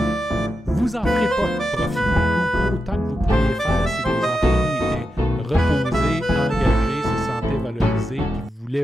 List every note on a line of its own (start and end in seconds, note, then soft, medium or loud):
0.00 0.46 D5 medium
0.30 0.46 A1 soft
0.30 0.46 A1 medium
0.30 0.46 A2 soft
0.30 0.46 D3 soft
0.30 0.46 F3 soft
0.30 0.46 A3 soft
0.30 0.46 E4 soft
0.67 0.83 D2 medium
0.67 0.83 D2 soft
0.67 0.83 D3 soft
0.67 0.83 F3 soft
0.67 0.83 A3 soft
0.67 0.84 E4 soft
1.03 1.19 D2 medium
1.03 1.20 D2 medium
1.03 1.20 D3 medium
1.03 1.20 F3 medium
1.03 1.20 B3 medium
1.03 1.20 F4 medium
1.03 1.31 B4 medium
1.31 1.57 C5 medium
1.41 1.57 D2 soft
1.41 1.58 D2 soft
1.41 1.57 D3 soft
1.41 1.57 F3 soft
1.41 1.58 B3 soft
1.41 1.58 F4 soft
1.60 1.75 D5 medium
1.76 1.94 D2 medium
1.76 1.95 D2 soft
1.76 1.95 D3 soft
1.76 1.95 F3 soft
1.76 1.95 B3 soft
1.76 1.95 F4 soft
1.76 1.85 D5 medium
1.96 2.68 B4 medium
2.01 2.06 C#2 soft
2.01 2.08 C#2 soft
2.06 2.11 D2 medium
2.06 2.12 D2 medium
2.11 2.16 D#2 medium
2.11 2.17 D#2 medium
2.16 2.32 E2 medium
2.16 2.32 E3 medium
2.16 2.32 G#3 medium
2.16 2.32 B3 medium
2.16 2.32 G#4 medium
2.53 2.70 B1 medium
2.53 2.70 B1 soft
2.53 2.70 B2 soft
2.53 2.70 E3 soft
2.53 2.70 G#3 soft
2.53 2.70 B3 soft
2.53 2.70 G#4 soft
2.92 3.08 E2 soft
2.92 3.08 E3 soft
2.92 3.08 G#3 soft
2.92 3.08 B3 soft
2.92 3.08 G#4 soft
3.15 3.20 F#1 soft
3.20 3.25 G1 soft
3.25 3.30 G#1 medium
3.25 3.31 G#1 medium
3.25 3.45 C4 medium
3.25 3.45 G4 medium
3.25 3.45 A4 medium
3.30 3.46 A1 medium
3.30 3.46 A2 medium
3.30 3.46 E3 medium
3.30 3.46 A3 medium
3.30 3.46 C4 soft
3.30 3.46 G4 medium
3.30 3.58 C5 medium
3.59 3.85 D5 medium
3.67 3.83 E1 medium
3.67 3.84 E1 soft
3.67 3.84 E2 soft
3.67 3.84 E3 soft
3.67 3.84 A3 soft
3.67 3.83 C4 soft
3.67 3.84 C4 soft
3.67 3.83 G4 soft
3.67 3.84 G4 soft
3.67 3.84 A4 soft
3.86 4.04 E5 medium
4.04 4.21 A1 medium
4.04 4.22 A1 soft
4.04 4.22 A2 soft
4.04 4.21 E3 soft
4.04 4.22 A3 soft
4.04 4.21 C4 soft
4.04 4.22 C4 soft
4.04 4.21 G4 soft
4.04 4.22 G4 soft
4.04 4.21 A4 soft
4.04 4.24 C5 medium
4.23 4.94 D#5 medium
4.42 4.58 B1 medium
4.42 4.58 B2 medium
4.42 4.58 D#3 medium
4.42 4.58 A3 soft
4.42 4.58 B3 medium
4.42 4.58 D#4 medium
4.42 4.59 F#4 medium
4.42 4.58 A4 medium
4.80 4.95 F#1 medium
4.80 4.96 F#1 soft
4.80 4.96 F#2 soft
4.80 4.96 D#3 soft
4.80 4.96 A3 soft
4.80 4.95 B3 soft
4.80 4.96 B3 soft
4.80 4.95 D#4 soft
4.80 4.96 F#4 soft
4.80 4.96 A4 medium
5.17 5.32 B1 medium
5.17 5.33 B1 soft
5.17 5.33 B2 soft
5.17 5.33 D#3 soft
5.17 5.33 A3 soft
5.17 5.33 B3 soft
5.17 5.33 D#4 soft
5.17 5.33 F#4 soft
5.17 5.33 A4 medium
5.54 5.70 E2 medium
5.54 5.70 E3 medium
5.54 5.70 G#3 medium
5.54 5.70 B3 medium
5.54 5.70 E4 medium
5.54 5.70 G#4 medium
5.54 5.82 B4 medium
5.85 5.89 D5 medium
5.92 6.07 B1 soft
5.92 6.07 B1 medium
5.92 6.07 B2 soft
5.92 6.07 E3 soft
5.92 6.07 G#3 soft
5.92 6.07 B3 soft
5.92 6.07 E4 soft
5.92 6.07 G#4 soft
5.92 6.08 G#4 soft
5.92 6.19 E5 medium
6.22 6.47 B4 medium
6.29 6.45 E2 medium
6.29 6.45 E2 soft
6.29 6.45 E3 soft
6.29 6.45 G#3 soft
6.29 6.44 B3 soft
6.29 6.45 B3 soft
6.29 6.45 E4 soft
6.29 6.45 G#4 medium
6.29 6.45 G#4 soft
6.50 6.56 F#1 soft
6.50 6.57 F#1 soft
6.50 7.39 A4 medium
6.57 6.61 G1 soft
6.57 6.62 G1 medium
6.62 6.66 G#1 medium
6.62 6.67 G#1 medium
6.62 6.82 C4 medium
6.66 6.82 A1 medium
6.66 6.82 A2 medium
6.66 6.82 E3 medium
6.66 6.82 A3 medium
6.66 6.82 C4 medium
6.66 6.82 E4 medium
6.66 6.82 A4 medium
7.03 7.20 E1 soft
7.03 7.20 E2 soft
7.03 7.20 E3 soft
7.03 7.20 A3 soft
7.03 7.19 C4 soft
7.03 7.20 C4 soft
7.03 7.20 E4 soft
7.03 7.20 A4 soft
7.03 7.21 A4 soft
7.42 7.58 A1 medium
7.42 7.58 A1 soft
7.42 7.59 A2 soft
7.42 7.58 E3 soft
7.42 7.58 A3 soft
7.42 7.58 C4 soft
7.42 7.58 E4 soft
7.42 7.58 A4 soft
7.80 7.96 A1 medium
7.80 7.97 A1 medium
7.80 7.97 A2 medium
7.80 7.97 F#3 medium
7.80 7.96 C#4 medium
7.80 7.97 C#4 medium
7.80 7.97 E4 medium
7.80 7.96 F#4 medium
7.80 7.96 A4 medium
7.80 7.97 A4 medium
8.18 8.34 E1 soft
8.18 8.34 E1 medium
8.18 8.34 E2 soft
8.18 8.34 C#4 soft
8.18 8.34 F#4 soft
8.18 8.34 A4 soft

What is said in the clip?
vous en ferez pas de profit. Ou pas autant que vous pourriez faire si vos employés étaient reposés, engagés, se sentaient valorisés, puis voulaient